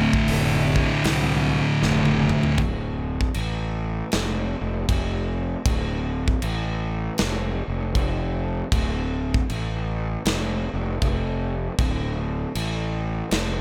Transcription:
Already playing: distorted electric guitar D2 A2 D3
0.13 kick
0.28 fingered electric bass F1, open hi-hat
0.76 distorted electric guitar D2 A2 D3, kick
1.04 fingered electric bass C2, snare, open hi-hat
1.82 fingered electric bass F1, distorted electric guitar D2 A2 D3, snare
2.05 high tom
2.29 mid tom
2.43 floor tom
2.58 fingered electric bass D1, kick, crash
3.21 kick
3.34 fingered electric bass A1, crash
4.12 fingered electric bass F1, snare, crash
4.61 fingered electric bass F1
4.89 fingered electric bass F1, kick, crash
5.66 fingered electric bass D1, kick, crash
6.28 kick
6.42 fingered electric bass A1, crash
7.18 fingered electric bass F1, snare, crash
7.68 fingered electric bass F1
7.95 fingered electric bass F1, kick, crash
8.72 fingered electric bass D1, kick, crash
9.34 kick
9.50 fingered electric bass A1, crash
10.25 fingered electric bass F1, snare, crash
10.73 fingered electric bass F1
11.02 fingered electric bass F1, kick, crash
11.79 fingered electric bass D1, kick, crash
12.55 fingered electric bass A1, crash
13.31 fingered electric bass F1, snare, crash

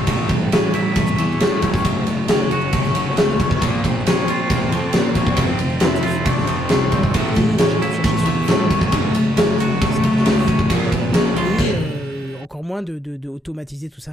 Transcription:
Already playing: clean electric guitar A3
0.07 picked electric bass A1, clean electric guitar A2, overdriven electric guitar A2 E3 A3, cello A3, kick, ride
0.29 picked electric bass A1, overdriven electric guitar A2 E3, cello G3, kick, ride
0.52 picked electric bass A1, overdriven electric guitar A2 E3, clean electric guitar C#4, snare, ride
0.74 picked electric bass A1, overdriven electric guitar A2 E3, clean electric guitar E4, ride
0.96 picked electric bass A1, overdriven electric guitar A2 E3, clean electric guitar A3, kick, ride
1.18 picked electric bass E2, overdriven electric guitar A2 E3, clean electric guitar E3, ride
1.40 picked electric bass A2, overdriven electric guitar A2 E3, cello G3, clean electric guitar A3, snare, ride
1.62 picked electric bass A1, overdriven electric guitar A2 E3, clean electric guitar C#4, kick, ride
1.74 kick
1.85 picked electric bass F#1, overdriven electric guitar F#2 C#3 F#3, clean electric guitar F#2, cello A3, kick, ride
2.07 picked electric bass F#1, overdriven electric guitar F#2 C#3, ride
2.28 picked electric bass F#1, overdriven electric guitar F#2 C#3, cello A3, clean electric guitar C#4, snare, ride
2.51 picked electric bass F#1, overdriven electric guitar F#2 C#3, cello C#4, clean electric guitar F#4, ride
2.73 picked electric bass F#1, overdriven electric guitar F#2 C#3, clean electric guitar A3, kick, ride
2.85 snare
2.95 picked electric bass F#1, overdriven electric guitar F#2 C#3, clean electric guitar F#3, ride
3.17 picked electric bass C#2, overdriven electric guitar F#2 C#3, clean electric guitar A3, cello A3, snare, ride
3.38 picked electric bass F#1, overdriven electric guitar F#2 C#3, cello B3, clean electric guitar C#4, kick, ride
3.51 kick
3.61 picked electric bass A#1, overdriven electric guitar A#2 F3 A#3, clean electric guitar A#2, cello A#3, kick, ride
3.83 picked electric bass A#1, overdriven electric guitar A#2 F3, kick, ride
3.87 cello C4
4.06 picked electric bass A#1, overdriven electric guitar A#2 F3, clean electric guitar C#4, snare, ride
4.28 picked electric bass A#1, overdriven electric guitar A#2 F3, clean electric guitar F4, ride
4.50 picked electric bass A#1, overdriven electric guitar A#2 F3, clean electric guitar A#3, kick, ride
4.71 picked electric bass F2, overdriven electric guitar A#2 F3, clean electric guitar F3, ride
4.93 overdriven electric guitar A#2 F3, picked electric bass A#2, clean electric guitar A#3, snare, ride
5.15 picked electric bass A#1, overdriven electric guitar A#2 F3, cello C4, clean electric guitar C#4, kick, ride
5.27 kick
5.36 picked electric bass F1, overdriven electric guitar F2 C3 F3, clean electric guitar F2, kick, ride
5.59 picked electric bass F1, overdriven electric guitar F2 C3, ride
5.80 picked electric bass F1, overdriven electric guitar F2 C3, clean electric guitar C4, snare, ride
5.85 cello E4
6.03 picked electric bass F1, overdriven electric guitar F2 C3, clean electric guitar F4, ride
6.24 picked electric bass F1, overdriven electric guitar F2 C3, clean electric guitar A3, cello D4, kick, ride
6.38 snare
6.47 picked electric bass F1, overdriven electric guitar F2 C3, clean electric guitar F3, cello C4, ride
6.69 picked electric bass C2, overdriven electric guitar F2 C3, clean electric guitar A3, snare, ride
6.92 picked electric bass G#1, overdriven electric guitar F2 C3, cello G3, clean electric guitar C4, kick, ride
7.03 kick
7.14 picked electric bass A1, overdriven electric guitar A2 E3 A3, clean electric guitar A2, cello A3, kick, ride
7.36 picked electric bass A1, overdriven electric guitar A2 E3, kick, ride
7.58 picked electric bass A1, overdriven electric guitar A2 E3, clean electric guitar C#4, cello C#4, snare, ride
7.82 picked electric bass A1, overdriven electric guitar A2 E3, clean electric guitar E4, ride
8.02 picked electric bass A1, overdriven electric guitar A2 E3, clean electric guitar A3, kick, ride
8.16 snare
8.25 picked electric bass E2, overdriven electric guitar A2 E3, clean electric guitar E3, ride
8.47 overdriven electric guitar A2 E3, picked electric bass A2, clean electric guitar A3, snare, ride
8.52 cello G3
8.70 picked electric bass F1, overdriven electric guitar A2 E3, clean electric guitar C#4, kick, ride
8.81 kick
8.92 picked electric bass F#1, overdriven electric guitar F#2 C#3 F#3, clean electric guitar F#2, kick, ride
8.96 cello A3
9.15 picked electric bass F#1, overdriven electric guitar F#2 C#3, ride
9.36 picked electric bass F#1, overdriven electric guitar F#2 C#3, cello A3, clean electric guitar C#4, snare, ride
9.59 picked electric bass F#1, overdriven electric guitar F#2 C#3, clean electric guitar F#4, ride
9.72 cello F#3
9.81 picked electric bass F#1, overdriven electric guitar F#2 C#3, cello A3, clean electric guitar A3, kick, ride
10.03 picked electric bass F#1, overdriven electric guitar F#2 C#3, clean electric guitar F#3, ride
10.16 snare
10.25 picked electric bass C#2, overdriven electric guitar F#2 C#3, clean electric guitar A3, snare, ride
10.48 picked electric bass A1, overdriven electric guitar F#2 C#3, clean electric guitar C#4, kick, ride
10.59 kick
10.69 picked electric bass A#1, overdriven electric guitar A#2 F3 A#3, clean electric guitar A#2, cello F3, kick, ride
10.92 picked electric bass A#1, overdriven electric guitar A#2 F3, kick, ride
11.12 picked electric bass A#1, overdriven electric guitar A#2 F3, clean electric guitar C#4, snare, ride
11.35 picked electric bass C#2, overdriven electric guitar A#2 F3, clean electric guitar F4, ride
11.59 kick, crash

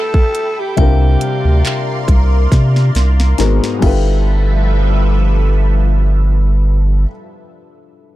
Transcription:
Already playing: felt piano G3 D4 E4 F4 A4 B4, alto saxophone A4, analog synth pad A4 E5 G5 B5
0.14 kick
0.35 closed hi-hat
0.60 alto saxophone G4
0.77 sub bass C2, felt piano C3 G3 D4 F4, alto saxophone G4, analog synth pad A#4 D5 F5 C6, synth bell G5, kick, closed hi-hat
0.81 felt piano A#4
1.21 closed hi-hat
1.45 sub bass D2
1.65 clap, closed hi-hat
2.08 sub bass C2, kick, closed hi-hat
2.52 sub bass C3, kick, snare, closed hi-hat
2.76 snare
2.95 sub bass C2, snare, closed hi-hat
3.20 snare
3.38 sub bass G#1, felt piano G#2 G#3 B3 F#4 A#4, analog synth pad B3 G#4 F#5 A#5, snare, closed hi-hat
3.64 snare
3.79 sub bass G1, analog synth pad F3 A4 B4 E5, felt piano G3 D4 E4, synth bell G5, kick, crash
3.83 analog synth pad G3, felt piano F4 A4 B4

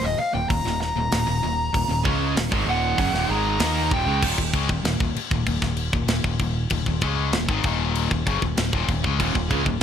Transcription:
0.04 fingered electric bass D#1, overdriven electric guitar D#2 A#2, lead electric guitar D#5
0.18 lead electric guitar F5, muted distorted electric guitar stroke, muted overdriven electric guitar stroke, muted fingered electric bass stroke
0.34 fingered electric bass D#1, overdriven electric guitar D#2 A#2, lead electric guitar G5
0.49 fingered electric bass D#1, overdriven electric guitar D#2 A#2, lead electric guitar A#5, kick, open hi-hat
0.65 fingered electric bass D#1, overdriven electric guitar D#2 A#2, snare
0.81 lead electric guitar A#5, snare
0.96 fingered electric bass D#1, overdriven electric guitar D#2 A#2
1.12 fingered electric bass D#1, overdriven electric guitar D#2 A#2, snare, open hi-hat
1.27 fingered electric bass D#1, overdriven electric guitar D#2 A#2
1.43 fingered electric bass D#1, overdriven electric guitar D#2 A#2
1.74 fingered electric bass D#1, overdriven electric guitar D#2 A#2, kick, open hi-hat
1.89 fingered electric bass D#1, overdriven electric guitar D#2 A#2
2.05 fingered electric bass C#2, overdriven electric guitar C#3 G#3 C#4, kick
2.36 fingered electric bass D#1, overdriven electric guitar D#2 A#2, snare, open hi-hat
2.52 fingered electric bass G#1, overdriven electric guitar G#2 D#3, kick
2.67 fingered electric bass D#1, overdriven electric guitar D#2 A#2 D#3, lead electric guitar F#5
2.98 fingered electric bass F#1, overdriven electric guitar F#2 C#3, kick, open hi-hat
3.14 fingered electric bass D#1, overdriven electric guitar D#2 A#2, snare
3.29 fingered electric bass G#1, overdriven electric guitar G#2 D#3 G#3, lead electric guitar A#5
3.60 fingered electric bass D#2, overdriven electric guitar D#3 A#3 D#4, snare, open hi-hat
3.91 fingered electric bass D#1, overdriven electric guitar D#2 A#2, lead electric guitar G5, kick
4.06 fingered electric bass C#2, overdriven electric guitar C#3 G#3
4.23 fingered electric bass D#1, overdriven electric guitar D#2 A#2, kick, crash
4.38 fingered electric bass D#1, overdriven electric guitar D#2 A#2, kick
4.53 fingered electric bass C#2, overdriven electric guitar C#3 G#3, kick, crash
4.69 fingered electric bass D#1, overdriven electric guitar D#2 A#2, kick
4.83 fingered electric bass D#1, overdriven electric guitar D#2 A#2, snare, crash
5.00 fingered electric bass D#1, overdriven electric guitar D#2 A#2, kick
5.15 muted distorted electric guitar stroke, muted fingered electric bass stroke, muted overdriven electric guitar stroke, crash
5.31 fingered electric bass D#1, overdriven electric guitar D#2 A#2, kick
5.46 fingered electric bass D#1, overdriven electric guitar D#2 A#2, kick, crash
5.62 fingered electric bass D#1, overdriven electric guitar D#2 A#2, kick, snare
5.77 crash
5.93 fingered electric bass D#1, overdriven electric guitar D#2 A#2, kick
6.07 fingered electric bass D#1, overdriven electric guitar D#2 A#2, snare, crash
6.24 fingered electric bass D#1, overdriven electric guitar D#2 A#2, kick
6.39 fingered electric bass D#1, overdriven electric guitar D#2 A#2, kick, crash
6.70 fingered electric bass D#1, overdriven electric guitar D#2 A#2, kick, crash
6.86 fingered electric bass D#1, overdriven electric guitar D#2 A#2, kick
7.01 fingered electric bass C#2, overdriven electric guitar C#3 G#3 C#4, kick, crash
7.33 fingered electric bass D#1, overdriven electric guitar D#2 A#2, snare, crash
7.49 fingered electric bass G#1, overdriven electric guitar G#2 D#3, kick
7.64 fingered electric bass D#1, overdriven electric guitar D#2 A#2 D#3, kick, crash
7.95 crash
8.11 fingered electric bass D#1, overdriven electric guitar D#2 A#2, kick
8.27 fingered electric bass F#1, overdriven electric guitar F#2 C#3, kick, crash
8.42 fingered electric bass D#1, overdriven electric guitar D#2 A#2, kick
8.57 fingered electric bass D#1, overdriven electric guitar D#2 A#2, snare, crash
8.73 fingered electric bass D#1, overdriven electric guitar D#2 A#2, kick
8.88 fingered electric bass D#1, overdriven electric guitar D#2 A#2, kick, crash
9.04 fingered electric bass C#2, overdriven electric guitar C#3 G#3, kick
9.20 fingered electric bass D#1, overdriven electric guitar D#2 A#2, kick, crash
9.35 fingered electric bass D#1, overdriven electric guitar D#2 A#2, kick
9.50 fingered electric bass C#2, overdriven electric guitar C#3 G#3, kick, crash
9.66 fingered electric bass D#1, overdriven electric guitar D#2 A#2, kick
9.80 distorted electric guitar D#2

